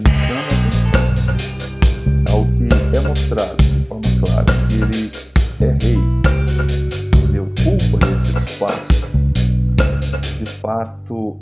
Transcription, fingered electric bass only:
0.06 0.26 C#2 loud
0.51 0.71 B1 loud
0.73 0.93 A#1 medium
0.94 1.35 B1 medium
2.06 2.26 C#2 medium
2.28 2.68 B1 medium
2.71 3.34 C#2 loud
3.60 3.80 C#2 loud
4.05 4.25 B1 loud
4.28 4.47 A#1 medium
4.48 4.88 B1 medium
5.60 5.79 C#2 medium
5.82 6.22 B1 medium
6.25 6.87 C#2 medium
7.13 7.34 C#2 loud
7.58 7.78 B1 medium
7.81 8.00 A#1 medium
8.02 8.42 B1 medium
9.14 9.33 C#2 medium
9.35 9.79 B1 medium
9.79 10.41 C#2 medium

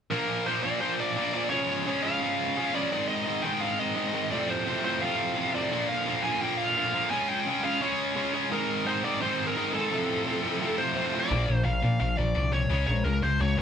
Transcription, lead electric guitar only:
0.11 0.47 A#4 medium
0.46 0.63 C5 medium
0.63 0.81 D5 medium
0.81 1.00 C5 medium
1.00 1.33 D5 medium
1.34 1.50 D5 medium
1.50 2.05 C#5 medium
2.02 2.75 F5 medium
2.74 3.07 D5 medium
3.08 3.45 D#5 loud
3.42 3.61 G5 medium
3.61 3.79 F5 medium
3.79 4.31 D#5 medium
4.31 4.50 D5 loud
4.50 4.84 C5 medium
4.85 5.03 C5 medium
5.02 5.51 F5 medium
5.55 5.87 D5 medium
5.89 6.23 F5 loud
6.23 6.41 G#5 loud
6.41 6.57 G5 loud
6.57 7.10 F5 loud
7.10 7.29 G#5 loud
7.29 7.62 G5 loud
7.64 7.82 F5 medium
7.82 8.30 C#5 medium
8.52 8.88 A#4 loud
8.86 9.04 C5 medium
9.04 9.21 D5 medium
9.22 9.48 C5 medium
9.47 9.73 A#4 medium
9.74 11.09 A4 medium
10.78 11.20 C5 medium
11.19 11.62 D5 loud
11.65 11.98 F5 loud
12.00 12.17 F5 loud
12.17 12.53 D5 loud
12.53 12.85 C#5 medium
12.87 13.04 C#5 medium
13.04 13.23 A#4 medium
13.23 13.41 C5 medium
13.41 13.58 C#5 medium

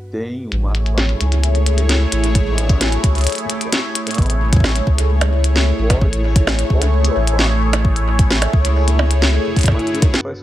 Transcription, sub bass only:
0.52 1.14 A1 medium
1.21 2.06 C#2 medium
2.12 2.97 A1 medium
3.04 3.27 C#2 medium
4.18 4.80 A1 medium
4.87 5.72 C#2 medium
5.79 6.64 A1 medium
6.70 7.09 C#2 medium
7.16 8.47 A1 loud
8.53 9.38 C#2 medium

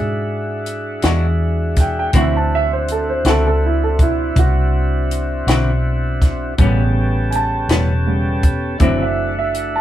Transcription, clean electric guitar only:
1.04 1.27 E3 medium
1.04 1.27 G#3 medium
1.04 1.26 D4 medium
1.04 1.26 F#4 medium
2.14 2.37 D3 medium
2.14 2.37 C4 medium
2.14 2.37 E4 medium
2.14 2.38 F#4 medium
3.26 3.49 D3 medium
3.26 3.49 C4 medium
3.26 3.48 E4 medium
3.26 3.48 F#4 medium
5.48 5.71 D3 medium
5.48 5.71 C4 medium
5.48 5.70 E4 medium
5.48 5.70 F#4 medium
6.59 6.81 A2 medium
6.59 6.82 G3 medium
6.59 6.82 B3 medium
6.59 6.82 C#4 medium
7.70 7.93 A2 medium
7.70 7.92 G3 medium
7.70 7.92 B3 medium
7.70 7.92 C#4 medium
8.81 9.03 D3 medium
8.81 9.03 F#3 medium
8.81 9.03 C4 medium
8.81 9.04 E4 medium

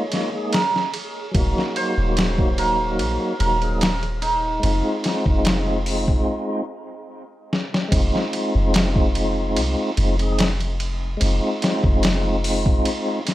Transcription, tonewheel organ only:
0.10 0.29 G#3 medium
0.10 0.30 A#3 medium
0.10 0.31 D#4 medium
0.14 0.31 F4 medium
0.32 0.63 G#3 medium
0.32 0.64 A#3 medium
0.32 0.65 D#4 medium
0.32 0.65 G#4 medium
1.32 3.34 F#3 medium
1.32 3.35 A#3 medium
1.37 3.36 D#4 medium
1.37 3.38 F#4 medium
3.39 3.58 F#3 medium
3.39 3.59 A#3 medium
3.39 3.59 D#4 medium
3.43 3.60 F#4 medium
3.60 3.92 F#3 medium
3.60 3.93 A#3 medium
3.60 3.93 D#4 medium
3.64 3.94 G#4 medium
4.60 6.62 G#3 medium
4.60 6.64 C4 medium
4.65 6.65 D#4 medium
4.65 6.66 F4 loud
7.88 9.91 G#3 medium
7.88 9.92 C4 medium
7.94 9.94 D#4 medium
7.94 9.95 F4 loud
9.96 10.15 G#3 medium
9.96 10.16 C4 medium
9.96 10.17 D#4 medium
9.96 10.17 F4 medium
10.18 10.50 G#3 medium
10.18 10.50 C4 medium
10.18 10.51 D#4 medium
10.18 10.52 G#4 medium
11.17 13.20 G#3 medium
11.17 13.21 C4 medium
11.23 13.23 D#4 medium
11.23 13.24 F4 loud
13.25 13.35 G#3 medium
13.25 13.35 C4 medium
13.25 13.35 D#4 medium
13.30 13.35 F4 medium

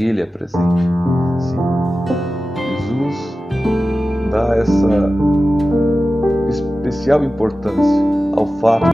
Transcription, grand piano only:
0.54 4.64 F2 soft
1.06 3.09 C3 soft
1.57 3.60 F3 soft
2.10 4.13 C4 soft
3.65 4.65 A3 soft
4.68 8.78 G2 soft
5.19 7.23 D3 soft
5.71 7.74 A#3 soft
6.23 8.26 G4 soft
7.78 8.78 D4 soft
8.81 8.91 F2 soft

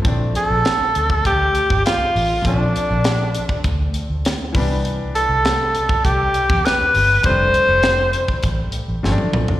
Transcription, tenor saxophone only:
0.36 1.22 A4 loud
1.26 1.82 G4 loud
1.86 2.42 F4 medium
2.47 3.62 D4 medium
5.15 6.06 A4 medium
6.05 6.67 G4 loud
6.65 7.25 B4 loud
7.26 8.41 C5 loud

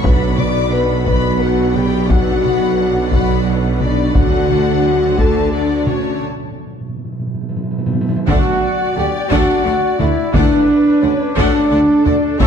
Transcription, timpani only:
0.04 1.03 B2 medium
6.21 6.28 B2 soft
6.29 6.35 B2 soft
6.36 6.42 B2 soft
6.44 6.50 B2 soft
6.51 6.57 B2 soft
6.59 6.65 B2 soft
6.67 6.72 B2 soft
6.73 6.79 B2 soft
6.81 6.88 B2 soft
6.89 6.95 B2 soft
6.97 7.04 B2 soft
7.05 7.11 B2 soft
7.12 7.18 B2 soft
7.19 7.26 B2 medium
7.27 7.33 B2 soft
7.34 7.40 B2 medium
7.41 7.48 B2 medium
7.49 7.55 B2 medium
7.56 7.62 B2 medium
7.63 7.70 B2 medium
7.71 7.77 B2 medium
7.78 7.85 B2 medium
7.86 7.92 B2 medium
7.93 8.00 B2 medium
8.01 8.08 B2 medium
8.09 8.15 B2 medium
8.16 8.23 B2 medium

